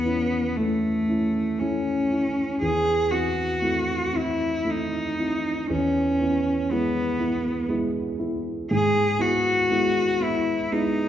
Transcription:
Already playing: E2 B3
0.05 C#4 E4
0.57 A3 C#4 E4
1.09 C#4 E4
1.59 A3 C#4 E4
2.11 C#4 E4
2.62 E2 G#4
3.11 C4 E4 F#4
3.62 A3 C4 E4
4.13 C4 E4
4.65 A3 C4 E4
4.70 D#4
5.18 C4 E4
5.70 E2 C#4
6.21 B3 E4
6.71 G#3 B3 E4
7.19 B3 E4
7.69 G#3 B3 E4
8.19 B3 E4
8.71 G#2 G#4
9.19 B3 E4 F#4
9.71 G#3 B3 E4
10.20 B3 E4
10.72 G#3 B3 D#4 E4

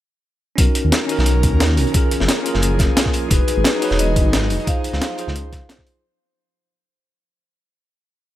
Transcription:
0.56 B1 D#3 C#4 D#4 F#4 A#4, kick, closed hi-hat
0.61 A#4
0.75 closed hi-hat
0.84 D#2
0.92 snare, closed hi-hat
1.07 C#4 D#4 F#4, closed hi-hat, open hi-hat
1.12 A#4
1.18 B1, snare
1.26 closed hi-hat
1.43 kick, closed hi-hat
1.53 D#2
1.60 snare, closed hi-hat
1.69 snare
1.77 B1, closed hi-hat, open hi-hat
1.87 closed hi-hat
1.92 F3 A#3 C#4 F4 G#4, kick, closed hi-hat
1.97 A#4
2.11 closed hi-hat
2.20 F#1, snare
2.28 snare, closed hi-hat
2.43 C#4 F4 G#4, closed hi-hat
2.48 A#4
2.54 F#1, snare
2.62 closed hi-hat
2.79 kick, snare, closed hi-hat
2.97 snare, closed hi-hat
3.06 kick, snare
3.13 closed hi-hat, open hi-hat
3.29 E1 F#3 D#4 F#4 G#4 B4, kick, closed hi-hat
3.34 B4
3.48 closed hi-hat
3.57 G#1
3.64 snare, closed hi-hat
3.79 D#4 F#4 G#4 C#5, closed hi-hat, open hi-hat
3.85 B4
3.91 E1, snare
3.99 D#5, closed hi-hat
4.16 kick, closed hi-hat
4.25 G#1
4.33 snare, closed hi-hat
4.42 snare
4.50 E1, closed hi-hat, open hi-hat
4.60 closed hi-hat
4.65 F3 D#4 F4 G#4 C5 F5, kick, closed hi-hat
4.70 C5
4.84 closed hi-hat
4.93 C#2, snare
5.01 snare, closed hi-hat
5.16 D#4 F4 G#4, closed hi-hat
5.21 C5
5.27 C#2, snare
5.36 closed hi-hat
5.52 kick, snare, closed hi-hat
5.69 snare, closed hi-hat
5.78 kick, snare
5.87 open hi-hat

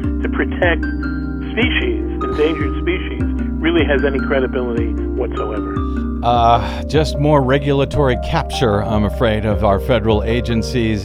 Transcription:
Already playing: G4
0.04 C2 D#3 G3 C4 D4
0.24 C4
0.43 D#2
0.53 C2
0.63 C2 D#4
0.83 D4 G6
1.03 C4 F6
1.62 C2 D#4
1.82 F4
2.21 G4 D#6
2.41 D4
2.61 C2 D#4
3.20 C2 D3 A#3 C4 G4
3.39 A#3
3.79 C2 D4
3.99 C4 G6
4.19 A#3 F6
4.77 C2 D4
4.98 F4
5.37 G4 D#6
5.57 D4
5.76 C2 C4 D6
5.97 A#3
6.35 C2 D#3 G3 C4 G4 D5
6.55 C5
6.75 D#2
6.85 C2
6.94 C2 D#5
7.15 D5
7.35 C5
7.93 C2 D#5
8.13 F5
8.53 G5
8.73 D5
8.92 C2 D#5
9.51 C2 D3 A#3 C5
9.70 A#4
10.10 C2 D5
10.30 C5
10.50 A#4

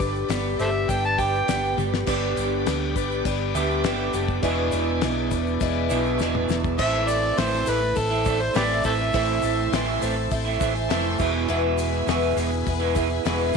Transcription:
Already playing: G1 G2 D4 G4 B4 D5
0.00 D3 D4 G4 B4, kick, open hi-hat, shaker
0.15 shaker
0.29 G1 G3 B3 D4 G4 B4, snare, open hi-hat, shaker
0.59 G1 G3 A4 C5 E5, open hi-hat, shaker
0.88 G1 G3 D4 G4 B4 G5, kick, open hi-hat, shaker
1.04 A5, shaker
1.18 D4 G4 B4 D5 G5, kick, open hi-hat, shaker
1.34 shaker
1.48 G1 G3 B3 D4 G4 B4, snare, open hi-hat, shaker
1.64 shaker
1.77 G1 G3 D4 G4 B4, high tom, shaker
1.94 snare, shaker
2.06 G1 G2 D3 G3 B3 D4 G4 B4 D5, kick, crash, shaker
2.37 G1, crash, shaker
2.66 D2 G3 D4 G4 B4, snare, crash, shaker
2.95 G1 D4 G4 B4, kick, crash, shaker
3.12 shaker
3.25 G1 G3 D4 G4 B4, kick, crash, shaker
3.55 D2 G2 D3 G3 B3 D4 G4 B4 E5, crash, shaker
3.70 shaker
3.83 G1 G2 D3 G3 B3 D4 G4 B4, snare, crash, shaker
4.13 F#1 D4 G4 B4, crash, shaker
4.28 kick, shaker
4.42 E1 E2 B2 E3 G#3 B3 D4 E4 G#4 B4 D5, kick, crash, shaker
4.72 E1, crash, shaker
5.01 B1 G#3 D4 E4 B4, snare, crash, shaker
5.31 E1 D4 E4 B4, kick, crash, shaker
5.46 shaker
5.60 E1 E3 G#3 D4 E4 B4, kick, crash, shaker
5.89 B1 E2 B2 E3 B3 D4 E4 G#4 B4 D5, crash, shaker
6.05 shaker
6.19 E1 E2 B2 E3 G#3 B3 D4 E4 G#4 B4, snare, shaker
6.35 mid tom
6.49 E1 D4 E4 B4, snare, shaker
6.64 kick, shaker
6.78 A1 A2 E3 A3 C4 E4 A4 C5 E5, kick, crash, shaker
6.93 A3 C4 E4
7.08 A3 C4 E4 A4 D5, open hi-hat, shaker
7.37 A1 A2 E3 A3 C4 E4 A4 C5, snare, open hi-hat, shaker
7.54 snare
7.66 A1 E3 A3 C4 E4 A4 B4, open hi-hat, shaker
7.81 muted clean electric guitar stroke, shaker
7.95 A1 A3 C4 E4 A4, kick, open hi-hat, shaker
8.10 A3 C4 E4
8.25 E3 A3 C4 E4 A4 C5 D5, kick, open hi-hat, shaker
8.40 C5, muted clean electric guitar stroke, shaker
8.54 A1 A2 E3 A3 C4 E4 G4 A4 B4 D5, snare, open hi-hat, shaker
8.83 A1 E3 A3 C4 E4 A4 C5 E5, kick, open hi-hat, shaker
8.98 A3 C4 E4
9.13 A1 A2 E3 A3 C4 E4 A4 C5 E5, kick, open hi-hat, shaker
9.27 A3 C4 E4
9.42 A1 C4 E4 A4, open hi-hat, shaker
9.46 A3
9.71 A1 A2 E3 A3 C4 E4 A4, snare, open hi-hat, shaker
10.00 A1 E3 A3 C4 E4 A4 C5, open hi-hat, shaker
10.04 A3 C4
10.16 muted clean electric guitar stroke, shaker
10.31 A1 A3 C4 E4 A4 E5, kick, open hi-hat, shaker
10.45 A3 C4 E4
10.60 A1 E3 A3 C4 E4 A4 C5 E5, kick, open hi-hat, shaker
10.75 G#5, muted clean electric guitar stroke, shaker
10.89 F1 A2 E3 A3 C4 E4 A4 A5, snare, open hi-hat, shaker
11.18 E1 E2 B2 E3 G#3 B3 E4 G#4 B4 E5 B5, kick, crash, shaker
11.22 E4
11.32 E3 G#3 B3 E4
11.48 E1 E2 B2 E3 G#3 B3 E4 G#4 B4, shaker
11.63 E3 G#3 B3 E4
11.78 E4 G#4 B4, open hi-hat, shaker
12.06 E1 E2 B2 E3 G#3 B3 E4 G#4 B4, snare, open hi-hat, shaker
12.36 E1 E3 G#3 B3 E4 G#4 B4, open hi-hat, shaker
12.51 muted clean electric guitar stroke, shaker
12.66 E1 B3 E4 G#4 B4, kick, open hi-hat, shaker
12.80 E3 G#3 B3 E4
12.95 E3 G#3 B3 E4 G#4 B4 E5, kick, open hi-hat, shaker
13.09 muted clean electric guitar stroke, shaker
13.24 E1 E2 B2 E3 G#3 B3 E4 G#4 B4, snare, open hi-hat, shaker
13.53 E3, shaker

